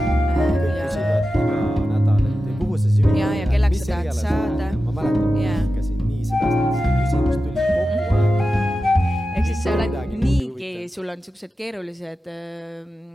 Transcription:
0.00 0.30 F3 medium
0.00 0.30 A#3 medium
0.00 0.30 D#4 medium
0.00 0.31 G4 medium
0.00 0.34 F5 medium
0.07 0.48 C#2 medium
0.36 0.48 D#3 medium
0.36 0.49 G#3 medium
0.36 0.49 C#4 medium
0.36 0.49 F4 medium
0.36 0.50 D#5 medium
0.49 0.75 F2 medium
0.49 0.96 C#5 medium
0.77 muted upright bass stroke soft
0.91 1.17 G#2 medium
0.91 1.21 D#5 medium
1.19 1.73 F5 medium
1.19 muted upright bass stroke soft
1.34 1.48 A#2 medium
1.34 2.52 D#3 medium
1.34 2.53 G#3 soft
1.34 2.53 C#4 medium
1.34 2.53 F4 medium
1.48 1.62 G#2 soft
1.62 1.75 F2 medium
1.76 2.17 G#2 medium
2.18 2.59 C3 medium
2.61 3.02 G#2 medium
3.03 3.44 F2 medium
3.03 3.28 C#3 medium
3.03 3.28 G3 medium
3.03 3.29 C4 medium
3.03 3.29 D#4 medium
3.46 3.72 C2 medium
3.74 muted upright bass stroke soft
3.88 4.29 D#2 medium
4.30 4.71 C#2 medium
4.30 4.55 D#3 medium
4.30 4.55 G#3 soft
4.30 4.56 C#4 soft
4.30 4.56 F4 medium
4.73 4.98 A#1 medium
5.01 5.54 C#3 medium
5.01 5.54 G3 soft
5.01 5.55 C4 soft
5.01 5.55 D#4 medium
5.01 muted upright bass stroke soft
5.15 5.56 G#1 medium
5.57 5.98 G1 medium
6.00 6.40 A1 medium
6.30 6.68 G5 medium
6.42 6.83 A#1 medium
6.42 6.67 D#3 medium
6.42 6.67 G#3 medium
6.42 6.67 C#4 medium
6.42 6.68 F4 medium
6.71 7.09 F5 medium
6.84 7.25 C2 medium
7.12 7.25 D#3 medium
7.12 7.25 G#3 medium
7.12 7.25 C#4 medium
7.12 7.26 F4 medium
7.26 7.52 C#2 medium
7.26 7.33 C#5 medium
7.54 7.99 D#5 loud
7.54 muted upright bass stroke soft
7.69 8.10 F2 medium
7.98 8.41 F5 medium
8.10 8.51 G#2 medium
8.10 8.75 G#3 medium
8.10 8.75 C4 medium
8.10 8.76 F4 medium
8.10 8.76 G#4 medium
8.39 8.81 G#5 loud
8.53 8.79 G2 medium
8.80 8.97 G5 medium
8.80 muted upright bass stroke soft
8.95 9.36 F2 medium
8.95 9.66 G#5 medium
9.37 9.78 D#2 medium
9.65 9.78 G3 medium
9.65 9.78 C4 medium
9.65 9.79 F4 medium
9.65 9.79 G#4 medium
9.80 10.06 C#2 medium
10.07 muted upright bass stroke soft
10.22 10.40 C2 medium

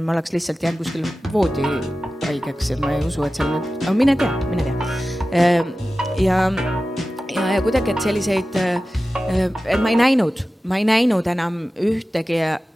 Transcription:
0.64 snare medium
0.86 snare medium
1.04 snare medium
1.25 mid tom medium
1.42 1.97 F#1 medium
1.42 2.70 A#3 medium
1.42 2.70 D#4 medium
1.42 2.71 F#4 medium
1.42 2.71 G#4 medium
1.42 2.71 C#5 medium
1.42 muted clean electric guitar stroke soft
1.42 kick medium
1.42 closed hi-hat medium
1.64 1.77 G#3 soft
1.64 1.77 D#4 medium
1.64 1.76 F#4 medium
1.64 1.76 A#4 medium
1.82 muted clean electric guitar stroke soft
1.82 closed hi-hat medium
2.04 muted clean electric guitar stroke soft
2.04 muted fingered electric bass stroke soft
2.21 3.32 G#4 medium
2.21 muted clean electric guitar stroke soft
2.21 snare loud
2.21 closed hi-hat medium
2.43 muted clean electric guitar stroke soft
2.48 3.56 C#5 soft
2.61 3.41 A#1 medium
2.61 kick medium
2.61 closed hi-hat medium
2.72 3.77 D#5 soft
2.83 2.96 G#3 soft
2.83 2.95 D#4 medium
2.83 2.95 F#4 medium
2.83 2.95 C#5 medium
3.01 muted clean electric guitar stroke soft
3.01 kick medium
3.01 closed hi-hat medium
3.22 muted clean electric guitar stroke soft
3.22 snare soft
3.40 3.76 G#1 medium
3.40 3.55 G#3 medium
3.40 4.05 A#3 medium
3.40 3.55 D#4 medium
3.40 4.05 D#4 medium
3.40 3.55 F#4 medium
3.40 4.06 F#4 medium
3.40 4.06 G#4 medium
3.40 3.55 A#4 medium
3.40 4.06 C#5 medium
3.40 kick medium
3.40 closed hi-hat medium
3.62 muted clean electric guitar stroke soft
3.62 snare soft
3.81 snare medium
3.81 closed hi-hat medium
4.02 4.19 F#1 medium
4.02 muted clean electric guitar stroke soft
4.19 4.56 A#1 medium
4.19 4.34 G#3 medium
4.19 4.52 A#3 medium
4.19 4.52 D#4 medium
4.19 4.34 D#4 medium
4.19 4.52 F#4 medium
4.19 4.35 F#4 medium
4.19 4.52 G#4 medium
4.19 4.35 A#4 medium
4.19 4.53 C#5 medium
4.19 closed hi-hat medium
4.41 muted clean electric guitar stroke soft
4.41 kick medium
4.58 5.14 B1 medium
4.58 5.87 B3 medium
4.58 4.66 C#4 medium
4.58 5.87 F#4 medium
4.58 5.87 A#4 medium
4.58 5.88 C#5 medium
4.58 muted clean electric guitar stroke soft
4.58 kick medium
4.58 closed hi-hat medium
4.65 5.90 D#4 medium
4.81 4.98 F#3 medium
4.81 4.98 C#4 medium
4.81 4.98 D#4 medium
4.81 4.99 A#4 medium
4.99 6.10 A#4 medium
4.99 muted clean electric guitar stroke soft
4.99 closed hi-hat medium
5.20 muted clean electric guitar stroke soft
5.20 kick medium
5.25 6.33 C#5 soft
5.38 muted clean electric guitar stroke soft
5.38 snare loud
5.38 closed hi-hat medium
5.60 muted clean electric guitar stroke soft
5.78 6.14 G#1 medium
5.78 open hi-hat medium
5.99 6.12 F#3 medium
5.99 6.12 C#4 medium
5.99 6.12 D#4 medium
5.99 6.12 B4 medium
6.18 6.53 A#1 medium
6.18 muted clean electric guitar stroke soft
6.18 kick medium
6.18 closed hi-hat medium
6.39 muted clean electric guitar stroke soft
6.57 6.77 B1 medium
6.57 6.79 F#3 medium
6.57 7.22 B3 medium
6.57 6.78 C#4 medium
6.57 7.22 D#4 medium
6.57 6.78 D#4 medium
6.57 7.22 F#4 medium
6.57 7.22 A#4 medium
6.57 6.78 A#4 medium
6.57 6.65 C#5 medium
6.57 closed hi-hat medium
6.65 7.26 D#5 medium
6.79 muted clean electric guitar stroke soft
6.97 snare medium
6.97 closed hi-hat medium
7.19 muted clean electric guitar stroke soft
7.35 7.51 F#3 medium
7.35 7.68 B3 medium
7.35 7.51 C#4 medium
7.35 7.69 D#4 medium
7.35 7.52 D#4 medium
7.35 7.69 F#4 medium
7.35 7.69 A#4 medium
7.35 7.52 A#4 medium
7.35 7.69 C#5 medium
7.35 closed hi-hat medium
7.58 muted clean electric guitar stroke soft
7.58 kick medium
7.75 8.30 F#1 medium
7.75 9.03 A#3 medium
7.75 9.04 D#4 medium
7.75 9.04 F#4 medium
7.75 9.04 G#4 medium
7.75 9.05 C#5 medium
7.75 muted clean electric guitar stroke soft
7.75 kick medium
7.75 closed hi-hat medium
7.97 8.10 G#3 medium
7.97 8.10 D#4 medium
7.97 8.10 F#4 medium
7.97 8.09 A#4 medium
8.15 muted clean electric guitar stroke soft
8.15 closed hi-hat medium
8.37 muted clean electric guitar stroke soft
8.37 muted fingered electric bass stroke soft
8.55 muted clean electric guitar stroke soft
8.55 snare loud
8.55 closed hi-hat medium
8.76 muted clean electric guitar stroke soft
8.95 9.75 A#1 medium
8.95 kick medium
8.95 open hi-hat medium
9.15 9.29 G#3 medium
9.15 9.29 D#4 medium
9.15 9.28 F#4 medium
9.15 9.28 C#5 medium
9.34 muted clean electric guitar stroke soft
9.34 kick medium
9.34 closed hi-hat medium
9.55 muted clean electric guitar stroke soft
9.55 snare soft
9.73 10.03 G#1 medium
9.73 9.85 G#3 medium
9.73 10.03 A#3 medium
9.73 10.03 D#4 medium
9.73 9.85 D#4 medium
9.73 10.03 F#4 medium
9.73 9.86 F#4 medium
9.73 10.03 G#4 medium
9.73 9.86 A#4 medium
9.73 9.82 C5 medium
9.73 kick medium
9.73 closed hi-hat medium
9.81 10.03 C#5 medium
9.94 10.03 G#3 soft
9.94 10.03 D#4 soft
9.94 10.03 F#4 soft
9.94 10.03 A#4 medium
9.94 snare soft

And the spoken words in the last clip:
ma oleks lihtsalt jäänud kuskil voodi haigeks, et ma ei usu, et seal nüüd, aga mine tea, mine tea. Äh, ja, ja, ja kuidagi, et selliseid, et ma ei näinud, ma ei näinud enam ühtegi